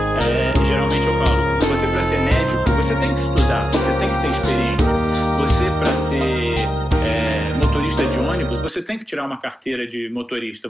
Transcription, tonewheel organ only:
Already playing: D#3 G#3 C4 G#4
0.55 E3 G#3 C#4 G#4
0.62 F3
1.60 F3 C4 D#4 A4
2.66 F3 A#3 C#4 A#4
4.79 G3 A#3 D#4 A#4
6.91 G3 A#3 D#4 A#4

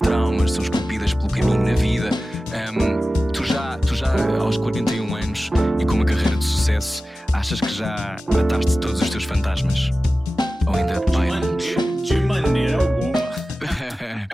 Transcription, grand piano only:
0.01 F3 A3 C4
0.05 D4 A4
1.39 F#3 A3 B3
1.43 D#4 G#4
1.51 A4
2.76 G3 A#3 D4
2.81 E4 A#4
4.14 G3 A3 C#4
4.19 E4 G#4
4.26 A4
5.52 F3 A3 C4
5.57 D4 A4
8.28 F3 A3 C4
8.33 D4 A4
10.39 G5
10.73 A4 F5
10.95 E4 C5
11.07 F3 C4 E4
11.42 A4
11.76 F4
12.10 G4
12.44 A3 C#4 D#4 A4
12.78 C#5
13.14 D#5

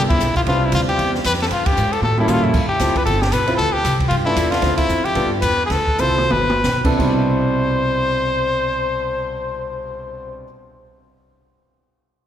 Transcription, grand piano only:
0.47 G3 C4 D4 E4 B4
2.19 G3 A#3 C#4 E4 A4
2.80 C4 E4 F4 A4
3.47 C4 E4 F4 B4
4.26 B3 D4 F4 A4
4.62 C4 E4 F4 A4
5.15 B3 D4 F4 A4
6.00 C4 E4 F4 A4
6.85 C3 B3 D4 E4 A4
6.97 B2 C3 G3 D4 E4

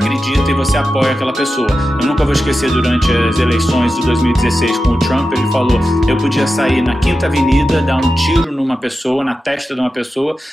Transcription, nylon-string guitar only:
0.01 B3 C#4 G#4
0.36 E3 B3 C#4 G#4
0.68 B3 C#4 G#4
1.03 E3 B3 C#4 G#4
1.36 B3 C#4 G#4
1.69 C#3 E3 G#3 D#4
2.02 E3 G#3 D#4
2.36 C#3 E3 G#3 D#4
2.69 G#3 D#4
3.03 C#3 E3 G#3 D#4
3.35 E3 G#3 D#4
3.69 C#3 E3 G#3 D#4
4.02 G#3 D#4
4.36 E3 G#3 B3 F#4
4.68 G#3 B3 F#4
5.02 E3 G#3 B3 F#4
5.36 G#3 B3 F#4
5.69 E3 G#3 B3 F#4
6.03 G#3 B3 F#4
6.35 E3 G#3 B3 F#4
6.69 G#3 B3 F#4
7.03 E3 B3 C#4 G#4
7.36 B3 C#4 G#4
7.69 E3 B3 C#4 G#4
8.02 B3 C#4 G#4
8.36 E3 B3 C#4 G#4

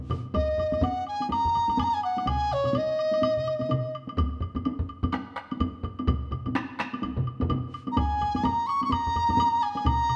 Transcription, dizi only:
0.34 D#5
0.83 F#5
1.08 G#5
1.31 A#5
1.79 G#5
1.84 A#5
1.94 G#5
2.04 F#5
2.28 G#5
2.53 C#5
2.77 D#5
7.92 A#5
7.98 G#5
8.44 A#5
8.67 C#6
8.84 C#6
8.92 A#5
9.63 G#5
9.87 A#5

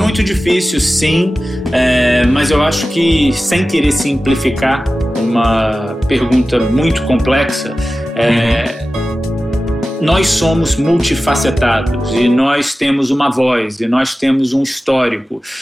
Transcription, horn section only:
3.84 G3 B3 F#4 B4
4.28 A3 C#4 G#4 C#5
6.18 A3 C#4 G#4 C#5
6.60 A3 C#4 G#4 C#5
8.50 A3 C#4 F#4 C#5
8.94 A3 C#4 G#4 C#5
10.84 A3 C#4 G#4 C#5
11.28 A3 C#4 G#4 C#5

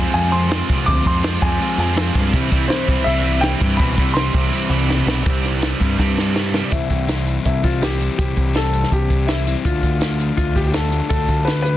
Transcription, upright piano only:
Already playing: G#5
0.14 G#5
0.32 C6
0.86 D6
1.07 C6
1.42 G#5
1.80 G#5
2.68 C5
3.04 E5
3.41 G5
3.77 B5
4.14 C6
6.72 E4
7.46 E4
7.64 F4
7.82 G4
8.18 G4
8.56 A4
8.93 G4
9.27 E4
9.66 F4
10.37 F4
10.56 G4
10.66 G4
10.73 A4
11.09 A4
11.45 B4
11.62 B4

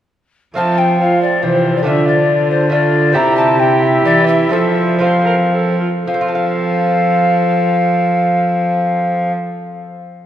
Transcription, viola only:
0.57 F4
1.00 F4
1.42 F4
1.85 F4
2.71 F4
3.14 G4
3.58 G4
4.52 A4
5.01 C5
5.26 A#4
5.53 A4
5.80 F4
6.07 A4

